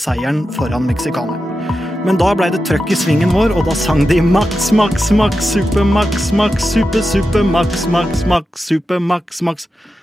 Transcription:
0.08 kalimba E3, synth texture E4 E5, kick
0.18 high woodblock
0.28 kalimba G#3
0.38 kalimba E3
0.49 kalimba A3
0.59 kalimba E3, kick, high woodblock
0.69 ambient pad B3, kalimba D4, kick
0.81 ambient pad E4 A4
0.89 kalimba E3, kick
0.99 kalimba E4, high woodblock
1.09 kalimba E3
1.19 kalimba G3
1.29 kalimba E3, high woodblock
1.49 kalimba G3
1.59 kalimba E3
1.69 kalimba B3, kick, high woodblock
1.79 kalimba E3
1.89 kalimba C4
2.05 ambient pad E5
2.10 kalimba E3, high woodblock
2.20 kalimba E4, kick
2.30 kalimba E3
2.40 kalimba A3, high woodblock
2.50 kalimba D#3, ambient pad G#3
2.59 ambient pad C#4
2.70 kalimba G#3, kick, high tom
2.80 kalimba D#3, high woodblock
2.85 ambient pad F#4 B4
2.90 kalimba B3, snare
3.00 kalimba D#3, snare
3.10 kalimba C#4, mid tom
3.20 mid tom, high woodblock
3.24 high woodblock
3.27 fm bass F#1, kalimba E3, synth texture E4 E5, kick, closed hi-hat, high woodblock
3.30 high woodblock
3.34 high woodblock
3.37 high woodblock
3.40 high woodblock
3.50 kalimba G#3
3.61 kalimba E3, kick, high woodblock
3.71 kalimba A3, snare, closed hi-hat
3.81 kalimba E3
3.91 fm bass E1, ambient pad B3, kalimba D4
4.01 ambient pad E4, closed hi-hat
4.06 kick
4.11 kalimba E3, ambient pad A4, closed hi-hat
4.21 kalimba E4
4.31 kalimba E3
4.41 kalimba G3, kick, snare, closed hi-hat
4.51 kalimba E3, snare, closed hi-hat
4.61 high woodblock
4.71 kalimba G3
4.81 kalimba E3, high woodblock
4.91 fm bass A1, kalimba B3, kick, closed hi-hat
5.02 kalimba E3, high woodblock
5.12 kalimba C4, ambient pad E5
5.22 kick, high woodblock
5.24 kick
5.27 kick
5.29 kalimba E3, kick, snare, closed hi-hat
5.42 kalimba E4
5.52 kalimba E3
5.62 kalimba A3, kick, closed hi-hat
5.67 closed hi-hat
5.72 fm bass C#2, kalimba D#3, ambient pad G#3, closed hi-hat
5.77 closed hi-hat
5.82 high woodblock
5.89 kalimba G#3, ambient pad C#4 B4, high woodblock
5.97 ambient pad F#4
6.02 kalimba D#3, snare, closed hi-hat
6.12 kalimba B3, snare, closed hi-hat
6.22 kalimba D#3, kick
6.32 kalimba C#4
6.53 fm bass F#1, kalimba E3, kick, closed hi-hat
6.63 kalimba E4, high woodblock
6.73 kalimba E3
6.83 kalimba G#3, kick, high woodblock
6.93 kalimba E3, snare, closed hi-hat
7.13 fm bass E1, kalimba G3, ambient pad B3
7.20 kalimba E3, ambient pad E4, kick, closed hi-hat
7.26 kick
7.30 kick, closed hi-hat
7.33 kalimba B3, kick
7.36 kick
7.40 kalimba E3, ambient pad D5, kick
7.53 kalimba D4
7.63 kick, snare, closed hi-hat
7.70 snare
7.73 kalimba E3, snare, closed hi-hat
7.77 snare
7.83 kalimba E4, high woodblock
7.93 kalimba E3
8.04 kalimba G3, high woodblock
8.14 fm bass A1, kalimba E3, kick, closed hi-hat

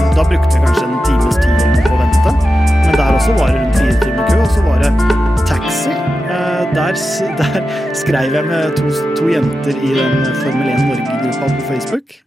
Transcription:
Already playing: sub bass D2, string section D3 F3, santur A3 D4 G4 A4 D5, ney F5
0.12 santur G4, kick, cabasa
0.24 cabasa
0.51 cabasa
0.66 santur F4, cabasa
0.77 santur D4, cross-stick, cabasa
0.93 santur F4
1.04 sub bass A1, santur A4, cabasa
1.19 santur G4, cabasa
1.31 sub bass D2, string section A3, ney D5, kick, cabasa
1.58 frame drum, cabasa
1.74 kick, cabasa
1.85 santur D4, ney A5, cross-stick, cabasa
2.12 sub bass D2, frame drum, cabasa
2.28 kick, cabasa
2.39 santur D5, ney A5, cabasa
2.45 ney G5
2.67 cabasa
2.82 santur G4, cabasa
2.93 sub bass A1, santur D4, cross-stick, cabasa
3.09 santur A3, frame drum
3.20 santur D4, ney F5, cabasa
3.38 cabasa
3.48 ney E5, kick, cabasa
3.74 ney C#5, santur D5, frame drum, cabasa
3.87 ney D5, kick
3.92 cabasa
4.02 cross-stick, cabasa
4.18 santur A3
4.28 sub bass D2, santur A4, frame drum, cabasa
4.45 santur G4, kick, cabasa
4.57 cabasa
4.82 sub bass A1, cabasa
4.98 santur F4, cabasa
5.10 santur D4, cross-stick, cabasa
5.26 santur F4, cross-stick
5.37 sub bass F2, santur A4, kick, cabasa
5.53 santur G4, cabasa
5.61 string section C3 D3 A3 D4, clean electric guitar E3 F3 D4 C5, ney F5, cabasa
5.92 cabasa
6.07 low conga, cabasa
6.19 ney E5, cabasa
6.26 ney D5
6.35 ney E5
6.46 cabasa
6.62 cabasa
6.72 ney D5, low conga, cabasa
7.00 ney E5, cabasa
7.16 cabasa
7.27 ney G5, cabasa
7.33 ney F5
7.42 low conga
7.54 ney E5, cabasa
7.70 cabasa
7.81 ney E5, cabasa
7.87 ney D5
8.07 ney C5, low conga, cabasa
8.24 cabasa
8.35 cabasa
8.62 ney A4, cabasa
8.77 low conga, cabasa
8.89 cabasa
9.16 cabasa
9.32 cabasa
9.43 low conga, cabasa
9.70 cabasa
9.86 cabasa
9.94 clean electric guitar E3 F3 D4, cabasa
9.98 ney C5, clean electric guitar C5
10.13 low conga
10.24 cabasa
10.40 cabasa
10.51 ney G5, cabasa
10.78 low conga, cabasa
10.94 cabasa
10.99 ney G5
11.05 ney E5, cabasa
11.22 ney F5
11.32 cabasa
11.48 low conga, cabasa
11.60 cabasa
11.86 ney F5, cabasa
11.91 ney E5

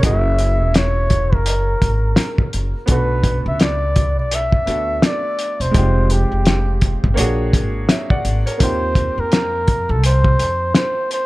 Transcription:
0.00 upright bass F#1, grand piano A#3 C#4 E4, kick, closed hi-hat
0.05 grand piano F#4 G#4, muted trumpet E5
0.39 closed hi-hat
0.61 upright bass E1
0.74 muted trumpet C#5, snare, closed hi-hat
1.10 kick, closed hi-hat
1.33 upright bass F#1, muted trumpet A#4, kick
1.46 closed hi-hat
1.82 upright bass G#1, kick, closed hi-hat
2.16 snare, closed hi-hat
2.38 kick
2.53 upright bass F#1, closed hi-hat
2.86 upright bass B1, grand piano A3 B3 D4, kick, closed hi-hat
2.91 grand piano F#4 A4, muted trumpet B4
3.24 kick, closed hi-hat
3.46 upright bass C#2, muted trumpet E5
3.60 muted trumpet D5, snare, closed hi-hat
3.96 kick, closed hi-hat
4.17 upright bass B1, muted trumpet D5
4.31 muted trumpet E5, closed hi-hat
4.52 kick
4.66 upright bass D2, grand piano A3 B3 D4 F#4 A4, closed hi-hat
5.02 muted trumpet D5, snare, closed hi-hat
5.39 closed hi-hat
5.60 upright bass E1, muted trumpet C5, closed hi-hat
5.71 upright bass F1, grand piano G#3 C4 D#4, kick, closed hi-hat
5.76 grand piano F4 G4
6.10 muted trumpet G4, closed hi-hat
6.32 upright bass F1
6.46 snare, closed hi-hat
6.81 kick, closed hi-hat
7.04 upright bass G1, kick
7.14 upright bass A#1, grand piano A#3 D4 C#5, closed hi-hat
7.19 grand piano F#4 G#4
7.53 upright bass G#1, kick, closed hi-hat
7.89 grand piano C#5 E5, snare, closed hi-hat
8.10 grand piano D5 F#5, kick
8.25 upright bass G#1, closed hi-hat
8.46 grand piano A#4 C#5, closed hi-hat
8.58 upright bass D#2, grand piano A#3 C4 D#4, kick, closed hi-hat
8.62 grand piano F4 G4, muted trumpet C5
8.95 kick, closed hi-hat
9.18 upright bass F2, muted trumpet A#4
9.32 snare, closed hi-hat
9.68 kick, closed hi-hat
9.89 upright bass C2, muted trumpet A4
10.04 muted trumpet C5, closed hi-hat
10.24 kick
10.39 upright bass F2, closed hi-hat
10.75 muted trumpet C5, snare, closed hi-hat
11.11 muted trumpet C5, closed hi-hat

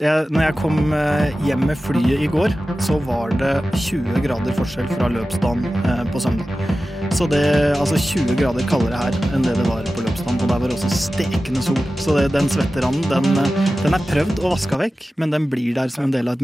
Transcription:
0.35 ambient pad G2 G3, acid bass G2, kick
0.46 acid bass F3
0.56 acid bass G2
0.67 acid bass G2
0.77 acid bass G2, kick
0.89 acid bass F2
1.10 acid bass G2
1.20 acid bass F3, kick
1.31 acid bass G2
1.41 acid bass G2
1.52 acid bass G2
1.62 acid bass F2, kick
1.83 acid bass G2
1.94 acid bass F3
2.04 acid bass G2, kick
2.15 acid bass G2
2.25 acid bass G2
2.36 acid bass F2
2.46 kick
2.58 acid bass G2
2.68 acid bass F3
2.79 acid bass G2
2.89 acid bass G2, kick
3.00 acid bass G2
3.10 acid bass F2
3.31 acid bass G2, kick
3.42 acid bass F3
3.52 acid bass G2
3.63 acid bass G2
3.73 acid bass G2, kick
3.84 acid bass F2
4.05 acid bass G2
4.15 acid bass F3, kick
4.27 acid bass G2
4.37 acid bass G2
4.48 acid bass G2
4.58 acid bass F2, kick
4.79 acid bass G2
4.90 acid bass F3
5.00 acid bass G2, kick
5.11 acid bass G2
5.21 acid bass G2
5.32 acid bass F2
5.42 kick
5.53 acid bass G2
5.63 acid bass F3
5.74 acid bass G2
5.84 acid bass G2, kick
5.96 acid bass G2
6.06 acid bass F2
6.27 acid bass G2, kick
6.38 acid bass F3
6.48 acid bass G2
6.59 acid bass G2
6.69 acid bass G2, kick
6.80 acid bass F2
7.01 acid bass G2
7.11 acid bass G2, kick, closed hi-hat, ride
7.22 acid bass F3
7.32 acid bass G2, closed hi-hat, ride
7.43 acid bass G2, snare, closed hi-hat
7.53 acid bass G2, kick, snare, closed hi-hat, ride
7.65 acid bass F2
7.75 closed hi-hat, ride
7.86 acid bass G2, closed hi-hat
7.96 acid bass F3, kick, closed hi-hat, ride
8.07 acid bass G2, snare
8.17 acid bass G2, closed hi-hat, ride
8.28 acid bass G2, closed hi-hat
8.38 acid bass F2, kick, snare, closed hi-hat, ride
8.49 snare
8.59 acid bass G2, closed hi-hat, ride
8.70 acid bass F3, closed hi-hat
8.80 acid bass G2, kick, closed hi-hat, ride
8.91 acid bass G2, ride
9.01 acid bass G2, closed hi-hat, ride
9.12 acid bass F2, snare, closed hi-hat
9.22 kick, snare, closed hi-hat, ride
9.34 acid bass G2
9.44 acid bass F3, snare, closed hi-hat, ride
9.55 acid bass G2, closed hi-hat
9.65 acid bass G2, kick, closed hi-hat, ride
9.76 acid bass G2
9.86 acid bass F2, closed hi-hat, ride
9.97 snare, closed hi-hat
10.07 acid bass G2, kick, snare, closed hi-hat, ride
10.18 acid bass F3, snare
10.28 acid bass G2, closed hi-hat, ride
10.39 acid bass G2, closed hi-hat
10.49 acid bass G2, kick, closed hi-hat, ride
10.60 acid bass F2
10.70 closed hi-hat, ride
10.82 acid bass G2, snare, closed hi-hat
10.91 acid bass F3, kick, snare, closed hi-hat, ride
11.03 acid bass G2
11.13 acid bass G2, closed hi-hat, ride
11.24 acid bass G2, closed hi-hat
11.34 acid bass F2, kick, closed hi-hat, ride
11.45 snare
11.55 acid bass G2, closed hi-hat, ride
11.66 acid bass F3, closed hi-hat
11.76 acid bass G2, kick, snare, closed hi-hat, ride
11.87 acid bass G2, snare
11.97 acid bass G2, closed hi-hat, ride
12.08 acid bass F2, closed hi-hat
12.18 kick, closed hi-hat, ride
12.29 acid bass G2, ride
12.39 acid bass F3, closed hi-hat, ride
12.51 acid bass G2, snare, closed hi-hat
12.60 acid bass G2, kick, snare, closed hi-hat, ride
12.72 acid bass G2
12.82 acid bass F2, snare, closed hi-hat, ride
12.93 closed hi-hat
13.03 acid bass G2, closed hi-hat, ride, swell
13.14 acid bass F3
13.24 acid bass G3, closed hi-hat, ride
13.35 acid bass A#2, snare, closed hi-hat
13.45 acid bass G2, snare, closed hi-hat, ride
13.56 acid bass G3, snare
13.66 acid bass G2, closed hi-hat, ride
13.77 acid bass G2, closed hi-hat
13.87 acid bass G2, ambient pad G2 G3, kick, closed hi-hat, crash
13.98 acid bass F3, closed hi-hat
14.08 analog synth bass G1, acid bass G2, open hi-hat
14.20 acid bass G2, closed hi-hat
14.30 acid bass G2, kick, closed hi-hat
14.41 acid bass F2, closed hi-hat
14.51 analog synth bass G1, open hi-hat
14.62 acid bass G2, closed hi-hat

